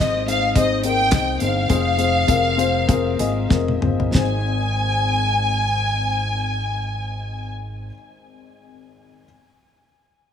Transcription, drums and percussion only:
0.00 kick medium
0.00 snare loud
0.00 clap medium
0.00 closed hi-hat medium
0.28 closed hi-hat medium
0.56 kick loud
0.56 closed hi-hat medium
0.83 closed hi-hat medium
1.11 kick loud
1.11 snare medium
1.11 clap medium
1.11 closed hi-hat medium
1.40 closed hi-hat medium
1.70 kick medium
1.70 closed hi-hat medium
1.99 closed hi-hat medium
2.28 kick medium
2.28 closed hi-hat medium
2.59 closed hi-hat medium
2.89 kick medium
2.89 closed hi-hat medium
3.19 closed hi-hat medium
3.50 kick medium
3.50 snare soft
3.68 high tom soft
3.82 mid tom medium
4.00 floor tom medium
4.14 kick medium
4.14 snare medium

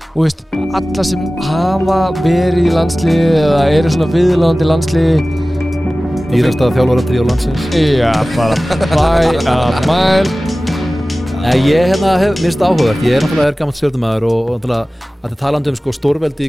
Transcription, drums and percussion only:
7.29 kick loud
7.29 closed hi-hat medium
7.55 snare soft
7.72 closed hi-hat medium
8.14 snare loud
8.14 closed hi-hat medium
8.56 snare medium
8.56 closed hi-hat medium
8.81 snare soft
8.98 kick loud
8.98 closed hi-hat medium
9.22 closed hi-hat soft
9.40 closed hi-hat medium
9.65 snare soft
9.83 snare loud
9.83 closed hi-hat medium
10.08 snare soft
10.25 snare medium
10.25 closed hi-hat medium
10.49 closed hi-hat soft
10.67 snare medium
10.67 closed hi-hat medium
11.10 closed hi-hat medium
11.52 snare loud
11.52 closed hi-hat medium
11.94 closed hi-hat medium
12.36 closed hi-hat medium
12.78 snare soft
12.78 closed hi-hat medium
13.20 snare loud
13.20 closed hi-hat medium

